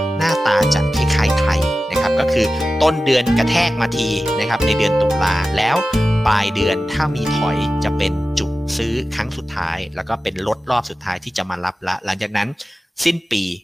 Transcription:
0.00 0.21 G2 medium
0.00 0.47 D4 soft
0.00 0.47 G4 soft
0.00 0.18 A#4 medium
0.00 0.18 D5 medium
0.00 0.47 D5 medium
0.21 0.27 B4 soft
0.21 0.28 D5 medium
0.29 0.60 A4 medium
0.29 0.59 C5 medium
0.61 0.84 D2 medium
0.61 1.25 D3 medium
0.61 0.92 B4 medium
0.61 0.93 D5 loud
0.94 1.64 D2 medium
0.94 1.26 G4 medium
0.94 1.29 A#4 medium
1.26 1.80 D4 medium
1.26 1.80 G4 soft
1.26 1.59 G4 medium
1.26 1.60 C5 medium
1.26 1.80 D5 medium
1.61 1.92 A#4 medium
1.61 1.92 D5 medium
1.93 2.87 D#2 medium
1.93 2.58 D#3 medium
1.93 2.41 G4 medium
1.93 2.41 C5 medium
2.44 2.60 G4 medium
2.44 2.60 A#4 medium
2.59 3.13 D#4 soft
2.59 3.23 D#4 medium
2.59 3.13 G4 soft
2.59 3.26 G4 medium
2.59 3.14 A#4 medium
3.26 3.50 A#1 loud
3.26 3.91 A#3 medium
3.26 3.89 D#4 medium
3.26 3.89 A4 medium
3.60 4.30 A#1 medium
3.93 4.46 D#4 medium
3.93 4.46 G4 medium
3.93 4.47 A#4 medium
4.26 4.57 A#4 medium
4.26 4.61 D5 medium
4.60 5.53 D2 medium
4.60 5.24 D3 medium
4.60 5.06 A4 medium
4.60 5.07 C5 medium
5.10 5.25 G4 medium
5.10 5.26 A#4 medium
5.26 5.80 D4 soft
5.26 5.41 F4 medium
5.26 5.80 F4 soft
5.26 5.44 A4 medium
5.43 5.74 G4 medium
5.43 5.78 A#4 medium
5.76 5.92 A4 medium
5.76 5.92 C5 medium
5.93 6.16 A1 medium
5.93 6.58 A3 medium
5.93 6.89 A4 medium
5.93 6.89 D5 medium
6.26 6.56 G2 medium
6.59 6.90 F2 medium
6.59 7.13 D4 medium
6.59 7.13 F4 soft
6.59 7.13 A4 medium
6.93 7.23 D2 medium
7.08 11.14 D3 soft
7.17 11.22 A3 soft
7.25 11.32 D2 medium
7.25 11.31 D4 soft
7.25 11.31 A4 medium
7.25 11.32 D5 medium
7.34 11.40 F4 soft
7.42 11.46 A4 medium

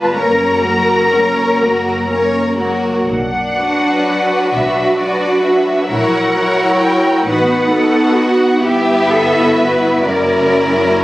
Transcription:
0.00 0.17 G3 soft
0.00 0.17 F4 soft
0.00 0.17 B4 soft
0.00 0.17 A5 medium
0.16 1.44 F#1 medium
0.16 0.61 A#3 soft
0.16 0.61 C#4 soft
0.16 0.61 A#4 soft
0.16 2.34 A#4 medium
0.16 0.61 C#5 soft
0.16 2.54 A#5 medium
0.64 1.13 F#3 soft
0.64 1.12 A#3 soft
0.64 1.13 F#4 soft
0.64 1.12 A#4 soft
1.13 1.59 A#3 soft
1.13 1.61 C#4 soft
1.13 1.60 A#4 soft
1.13 1.61 C#5 soft
1.60 2.90 F#1 soft
1.60 2.09 F#3 soft
1.60 2.08 A#3 soft
1.60 2.10 F#4 soft
1.60 2.08 A#4 soft
2.09 2.55 A#3 soft
2.09 2.55 C#4 soft
2.09 2.55 A#4 soft
2.09 2.55 C#5 soft
2.58 3.08 F#3 soft
2.58 3.08 A#3 soft
2.58 3.08 F#4 soft
2.58 3.08 A#4 soft
3.07 4.34 B1 soft
3.07 4.49 D4 soft
3.07 4.49 F#5 medium
3.57 4.98 F#3 soft
3.57 4.98 D4 soft
3.57 4.98 F#4 soft
3.57 4.97 B4 soft
4.53 5.73 B1 soft
4.53 5.91 F#4 soft
4.53 5.00 E5 medium
4.99 5.89 F#3 soft
4.99 5.89 D4 soft
4.99 5.89 F#4 soft
4.99 5.89 B4 soft
4.99 5.45 D5 medium
5.43 5.88 E5 medium
5.89 7.08 A#1 medium
5.89 6.35 F#3 soft
5.89 6.35 E4 soft
5.89 6.35 F#4 soft
5.89 7.23 A#4 medium
5.89 6.35 C#5 soft
5.89 6.82 F#5 medium
6.36 7.24 F#3 soft
6.36 7.25 E4 soft
6.36 7.24 F#4 soft
6.36 7.24 C#5 soft
6.80 7.25 G5 medium
7.26 8.45 A1 medium
7.26 7.70 B3 soft
7.26 7.70 D#4 soft
7.26 7.70 F#4 soft
7.26 7.71 B4 soft
7.26 7.71 B4 medium
7.26 8.60 F#5 medium
7.71 8.61 B3 soft
7.71 8.61 D#4 soft
7.71 8.61 F#4 soft
7.71 8.17 A4 medium
7.71 8.61 B4 soft
8.19 8.63 F#4 medium
8.62 10.00 G1 medium
8.62 10.00 B3 medium
8.62 10.00 E4 medium
8.62 9.08 G4 medium
8.62 9.28 G4 medium
8.62 10.00 B4 soft
8.62 10.04 E5 medium
9.09 9.56 A4 medium
9.33 10.03 F#4 soft
9.56 10.05 B4 medium
10.03 11.04 F#1 medium
10.03 11.04 F#3 medium
10.03 11.04 C#4 medium
10.03 11.04 E4 soft
10.03 11.04 A#4 medium
10.03 11.02 D5 medium

